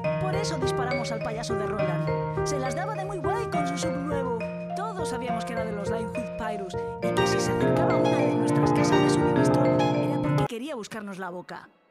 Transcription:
X:1
M:3/4
L:1/16
Q:1/4=103
K:Bbdor
V:1 name="Violin"
z12 | z12 | z12 | z12 |
[K:Bbmix] z b z4 z a z4 | z b z4 z a z4 |]
V:2 name="Marimba"
e z c z3 d z e z3 | e z c z3 d z e z3 | f z c z3 e z f z3 | f z c z3 e z f z3 |
[K:Bbmix] d z B z A z c z d z3 | d z B z A z c z d z3 |]
V:3 name="Grand piano"
z2 B z G z4 z G z | z2 B z G z4 z G z | z2 c z B z4 z B z | z2 c z B z4 z B z |
[K:Bbmix] z G z B z A z4 z A | z G z B z A z4 z A |]
V:4 name="Clarinet"
z12 | z12 | z12 | z12 |
[K:Bbmix] D12- | D8- D3 z |]
V:5 name="Harp" clef=bass
[E,F,]12 | E,12 | F,12 | F,12 |
[K:Bbmix] F,4 C,6 D,2 | F,4 C,6 D,2 |]
V:6 name="Bassoon" clef=bass
z12 | z12 | z12 | z12 |
[K:Bbmix] B,,12- | B,,12 |]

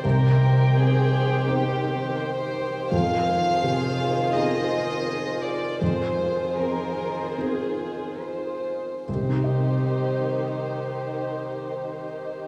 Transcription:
X:1
M:4/4
L:1/8
Q:1/4=79
K:Cm
V:1 name="Violin section"
B2 A2 G2 c2 | f4 e3 d | c2 B2 A2 c2 | c8 |]
V:2 name="Violin section"
[Gc]8 | [Ac]8 | [Ac]6- [Ac] z | [Gc]8 |]
V:3 name="Harp"
[C,E,CEc] C c2 G, C c E | F, E2 A C E2 A | F, E c A C E c A | [C,CEGe]8 |]
V:4 name="Felt piano"
C,,2 C2 [CEc]4 | F,,2 C,2 [CEA]4 | F,,2 C2 [CEA]4 | [C,,C,CEGe]8 |]
V:5 name="Viola section"
[E,g]8 | [E,F]8 | [E,F]6- [E,F] z | [E,E]8 |]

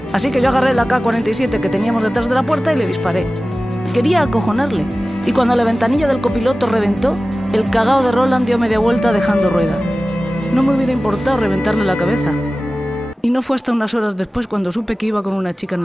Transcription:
X:1
M:4/4
L:1/8
Q:1/4=55
K:G
V:1 name="Cello"
G2 B2 A2 F2 | E2 D3 z3 | d2 c2 B3 A |]
V:2 name="Cello"
B,2 D2 C2 B, A, | B,2 B,2 B, C D B, | A, A, G, A, B,2 D C |]
V:3 name="Cello" clef=bass
E,2 D, G, F, E, F,2 | G,4 G,4 | F,2 E,2 D,4 |]
V:4 name="Cello" clef=bass
G,,2 B,,2 A,,4 | G,,8 | C,,4 D,,2 D,,2 |]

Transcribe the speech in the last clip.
Así que yo agarré la K-47 que teníamos detrás de la puerta y le disparé. Quería acojonarle, y cuando la ventanilla del copiloto reventó, el cagao de Roland dio media vuelta dejando rueda. No me hubiera importado reventarle la cabeza. Y no fue hasta unas horas después cuando supe que iba con una chica en